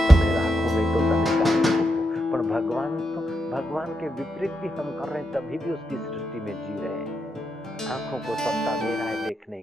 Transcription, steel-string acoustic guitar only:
0.00 0.12 E2 medium
0.00 0.98 E3 medium
0.00 0.69 E4 medium
0.13 1.84 E2 medium
0.44 0.98 C4 medium
0.70 1.26 E4 medium
0.99 1.81 E3 medium
0.99 1.55 C4 medium
1.27 3.57 E4 medium
1.56 1.80 C4 medium
1.86 3.56 E2 soft
2.16 2.71 E3 soft
2.43 3.27 G3 soft
2.71 3.86 E3 soft
2.98 4.73 B3 soft
3.28 4.15 G3 soft
3.56 5.32 E2 medium
3.86 4.44 E3 soft
4.17 5.02 G3 soft
4.45 5.60 E3 soft
4.76 5.33 B3 soft
5.03 5.32 G3 soft
5.33 7.06 E2 medium
5.60 6.17 D3 medium
5.90 6.76 A3 soft
6.18 7.34 D3 soft
6.47 7.02 D4 soft
6.77 7.02 A3 soft
7.06 8.78 E2 medium
7.35 7.93 D3 soft
7.64 7.79 G3 soft
7.79 8.51 A3 soft
7.94 8.80 D3 soft
8.24 8.38 B3 soft
8.38 8.80 D4 soft
8.52 8.77 A3 soft
8.79 9.29 E2 medium
8.79 9.29 E3 soft
8.79 9.10 G3 soft
8.79 9.29 B3 soft
8.79 9.29 G4 soft
9.11 9.29 G3 soft

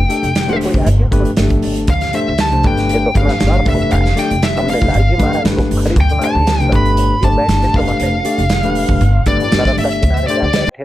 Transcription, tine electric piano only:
0.09 0.28 A3 medium
0.09 0.28 D4 medium
0.09 0.28 G4 medium
0.09 0.28 A4 loud
0.48 0.86 A3 medium
0.48 0.86 D4 medium
0.48 0.87 G4 medium
0.48 0.87 C5 medium
1.11 1.30 A3 loud
1.11 1.30 D4 medium
1.11 1.30 G4 loud
1.11 1.31 B4 loud
1.37 1.88 A3 medium
1.37 1.88 D4 medium
1.37 1.89 G4 medium
1.37 1.89 A4 medium
1.37 1.61 E5 medium
1.63 1.87 A5 medium
2.13 2.32 A3 medium
2.13 2.32 D4 medium
2.13 2.32 G4 medium
2.13 2.33 C5 medium
2.51 2.63 A3 medium
2.51 2.63 D4 medium
2.51 2.63 G4 medium
2.51 2.65 C5 medium
2.64 3.06 A3 medium
2.64 3.06 D4 medium
2.64 3.06 G4 medium
2.64 3.06 B4 medium
3.15 3.33 A3 medium
3.15 3.34 D4 medium
3.15 3.34 G4 medium
3.15 3.34 B4 medium
3.40 3.64 A3 medium
3.40 3.64 D4 medium
3.40 3.65 G4 medium
3.40 3.67 D5 medium
3.65 4.07 A3 medium
3.65 4.07 D4 medium
3.65 4.08 G4 medium
3.65 4.08 B4 medium
4.16 4.35 A3 medium
4.16 4.35 D4 medium
4.16 4.35 G4 medium
4.16 4.36 D5 loud
4.56 4.94 A3 medium
4.56 4.94 D4 medium
4.56 4.94 G4 medium
4.56 4.94 B4 medium
5.18 5.37 A3 medium
5.18 5.37 D4 medium
5.18 5.37 G4 medium
5.18 5.38 B4 medium
5.44 5.95 A3 medium
5.44 5.95 D4 medium
5.44 5.96 G4 medium
5.44 5.96 B4 medium
6.20 6.39 A3 medium
6.20 6.39 D4 medium
6.20 6.40 G4 medium
6.20 6.40 C5 medium
6.47 6.53 G4 soft
6.47 6.54 C5 soft
6.60 6.70 A3 medium
6.60 6.71 D4 medium
6.60 6.71 G4 medium
6.60 6.71 B4 medium
6.72 7.13 A3 medium
6.72 7.13 D4 medium
6.72 7.14 G4 medium
6.72 7.14 B4 medium
7.23 7.41 A3 medium
7.23 7.41 D4 medium
7.23 7.42 G4 medium
7.23 7.42 D5 loud
7.48 7.72 A3 medium
7.48 7.73 D4 medium
7.48 7.73 G4 medium
7.48 7.75 D5 medium
7.73 8.15 A3 medium
7.73 8.15 D4 medium
7.73 8.15 G4 medium
7.73 8.15 B4 medium
8.25 8.43 A3 medium
8.25 8.43 D4 medium
8.25 8.43 G4 medium
8.25 8.44 D5 loud
8.51 8.57 B4 soft
8.64 9.01 A3 medium
8.64 9.02 D4 medium
8.64 9.02 G4 medium
8.64 9.02 B4 medium
9.26 9.45 A3 medium
9.26 9.45 D4 medium
9.26 9.45 G4 medium
9.26 9.46 B4 medium
9.53 10.04 A3 medium
9.53 10.04 D4 medium
9.53 10.04 G4 medium
9.53 10.04 D5 medium
10.29 10.47 A3 medium
10.29 10.47 D4 medium
10.29 10.47 G4 medium
10.29 10.48 C5 loud
10.53 10.60 G4 soft
10.53 10.61 C5 soft

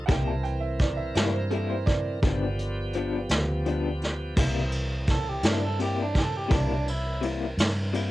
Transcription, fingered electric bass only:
0.08 1.11 C2 medium
1.16 2.19 G2 medium
2.22 3.25 G1 medium
3.30 4.33 D2 medium
4.36 5.40 C2 medium
5.43 6.47 G2 medium
6.50 7.54 C2 medium
7.58 8.11 G2 loud

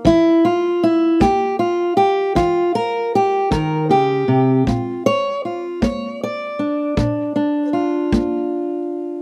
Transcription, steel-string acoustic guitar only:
0.05 0.74 E3 medium
0.05 0.44 E4 loud
0.45 0.83 F4 medium
0.83 1.21 E4 medium
1.20 1.90 A#3 medium
1.20 1.59 G4 loud
1.59 1.96 F4 medium
1.97 2.36 G4 medium
2.35 3.05 E3 medium
2.35 2.75 F4 medium
2.75 3.13 A#4 loud
3.15 3.52 G4 medium
3.51 3.90 D#3 medium
3.51 3.90 A#4 medium
3.89 4.28 C#3 medium
3.89 4.67 G4 medium
4.28 4.66 C3 medium
4.67 5.36 A#2 medium
4.67 5.06 F4 soft
5.06 5.44 C#5 loud
5.45 5.84 F4 soft
5.82 6.51 A#3 medium
5.82 6.21 C#5 medium
6.23 7.73 D5 medium
6.59 6.96 D4 soft
6.97 7.66 A#2 medium
6.97 7.34 D4 soft
7.36 9.22 D4 medium
7.73 9.22 F4 medium
8.13 8.82 A#3 medium

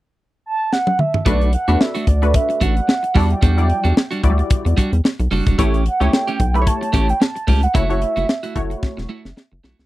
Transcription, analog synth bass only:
1.26 1.56 B1 loud
1.68 1.77 E2 medium
2.07 2.37 D2 medium
2.61 2.80 A1 medium
3.15 3.35 E2 medium
3.43 3.73 E2 loud
3.85 3.93 E2 medium
4.24 4.43 D2 medium
4.66 4.74 E2 medium
4.93 5.01 E2 medium
5.20 5.28 B1 medium
5.32 5.42 F#1 medium
5.47 5.55 E1 medium
5.59 5.89 A1 loud
6.01 6.09 C#2 medium
6.40 6.70 B1 loud
6.94 7.13 A1 medium
7.48 7.67 C#2 loud
7.75 8.05 F#1 loud
8.17 8.25 F#1 medium
8.56 8.75 F#1 medium
8.98 9.07 E1 medium
9.25 9.34 F#1 medium
9.52 9.61 F#1 medium
9.64 9.75 B1 medium
9.79 9.86 C#2 medium

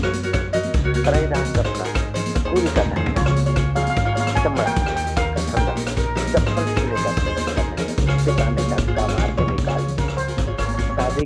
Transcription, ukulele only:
0.03 0.16 F#4 medium
0.03 0.16 A#4 medium
0.03 0.16 C#5 medium
0.23 0.30 F#4 medium
0.23 0.30 A#4 medium
0.23 0.30 C#5 medium
0.33 0.46 F#4 medium
0.33 0.46 A#4 medium
0.33 0.46 C#5 medium
0.53 0.72 F#4 medium
0.53 0.72 A#4 medium
0.53 0.72 D#5 loud
0.84 0.90 F#4 medium
0.84 0.90 A#4 medium
0.84 0.90 C#5 medium
0.94 1.07 F#4 medium
0.94 1.07 A#4 medium
0.94 1.07 C#5 medium
1.14 1.27 F#4 medium
1.14 1.27 A#4 medium
1.14 1.27 D#5 loud
1.35 1.53 F#4 medium
1.35 1.53 A#4 medium
1.35 1.53 D#5 medium
1.65 1.77 D#4 medium
1.65 1.77 G#4 medium
1.65 1.77 C5 loud
1.84 1.91 D#4 medium
1.84 1.91 G#4 medium
1.84 1.91 A#4 loud
1.94 2.07 D#4 medium
1.94 2.07 G#4 medium
1.94 2.07 D#5 medium
2.14 2.33 D#4 medium
2.14 2.33 G#4 medium
2.14 2.33 C5 medium
2.45 2.51 D#4 medium
2.45 2.51 G#4 medium
2.45 2.51 C5 medium
2.55 2.68 D#4 medium
2.55 2.67 G#4 medium
2.55 2.68 A#4 medium
2.76 2.88 D#4 medium
2.76 2.88 G#4 medium
2.76 2.88 A#4 medium
2.96 3.14 D#4 medium
2.96 3.14 G#4 medium
2.96 3.14 C5 medium
3.26 3.38 F4 medium
3.26 3.38 G#4 medium
3.26 3.38 C#5 medium
3.46 3.52 F4 medium
3.46 3.52 G#4 medium
3.46 3.52 C#5 medium
3.56 3.68 F4 medium
3.56 3.68 G#4 medium
3.56 3.68 C#5 medium
3.76 3.94 F4 medium
3.76 3.94 G#4 medium
3.76 3.94 C#5 medium
4.06 4.12 F4 medium
4.06 4.12 G#4 medium
4.06 4.12 C#5 medium
4.15 4.28 F4 medium
4.15 4.28 G#4 medium
4.15 4.28 C#5 medium
4.35 4.48 F4 medium
4.35 4.48 G#4 medium
4.35 4.48 C#5 medium
4.55 4.74 F4 medium
4.55 4.74 G#4 medium
4.55 4.74 C#5 medium
4.86 4.98 D#4 medium
4.86 4.98 G4 medium
4.86 4.98 A#4 medium
5.06 5.12 D#4 medium
5.06 5.12 G4 medium
5.06 5.12 A#4 medium
5.16 5.28 D#4 medium
5.16 5.28 G4 medium
5.16 5.28 A#4 medium
5.36 5.54 D#4 medium
5.36 5.54 G4 medium
5.36 5.54 C#5 medium
5.67 5.73 D#4 medium
5.67 5.72 G4 medium
5.67 5.73 C5 medium
5.75 5.88 D#4 medium
5.75 5.88 G4 medium
5.75 5.88 A#4 medium
5.96 6.09 D#4 medium
5.96 6.08 G4 medium
5.96 6.09 A#4 medium
6.15 6.34 D#4 medium
6.15 6.34 G4 medium
6.15 6.34 A#4 loud
6.46 6.59 D#4 medium
6.46 6.59 G#4 medium
6.46 6.59 C5 medium
6.66 6.73 D#4 medium
6.66 6.73 G#4 medium
6.66 6.73 A#4 medium
6.76 6.89 D#4 medium
6.76 6.88 G#4 medium
6.76 6.88 A#4 loud
6.95 7.14 D#4 medium
6.95 7.14 G#4 medium
6.95 7.15 C5 loud
7.26 7.33 D#4 medium
7.26 7.33 G#4 medium
7.26 7.33 C5 loud
7.36 7.49 D#4 medium
7.36 7.49 G#4 medium
7.36 7.49 C5 loud
7.56 7.69 D#4 medium
7.56 7.69 G#4 medium
7.56 7.69 A#4 loud
7.77 7.95 D#4 medium
7.77 7.95 G#4 medium
7.77 7.95 A#4 medium
8.06 8.19 F4 medium
8.06 8.19 G#4 medium
8.06 8.19 C#5 medium
8.28 8.34 F4 medium
8.28 8.34 G#4 medium
8.28 8.34 C#5 medium
8.37 8.50 F4 medium
8.37 8.50 G#4 medium
8.37 8.50 C#5 loud
8.57 8.75 F4 medium
8.57 8.76 G#4 medium
8.57 8.76 C#5 medium
8.87 8.94 F4 medium
8.87 8.94 G#4 medium
8.87 8.94 C5 medium
8.96 9.10 F4 medium
8.96 9.09 G#4 medium
8.96 9.09 C#5 loud
9.17 9.30 F4 medium
9.17 9.30 G#4 medium
9.17 9.30 C#5 medium
9.37 9.56 F4 medium
9.37 9.56 G#4 medium
9.37 9.56 C#5 medium
9.67 9.74 F4 medium
9.67 9.74 G#4 medium
9.67 9.74 C#5 medium
9.76 9.90 F4 medium
9.76 9.90 G#4 medium
9.76 9.90 C#5 medium
9.97 10.16 F4 medium
9.97 10.16 G#4 medium
9.97 10.16 C#5 medium
10.27 10.40 F4 medium
10.27 10.40 G#4 medium
10.27 10.40 A#4 medium
10.47 10.54 F4 medium
10.47 10.54 G#4 medium
10.47 10.54 C#5 medium
10.57 10.70 F4 medium
10.57 10.70 G#4 soft
10.57 10.71 A#4 medium
10.77 10.90 F4 medium
10.77 10.90 G#4 medium
10.77 10.90 C#5 medium
10.97 11.17 F4 medium
10.97 11.17 G#4 medium
10.97 11.17 C#5 medium

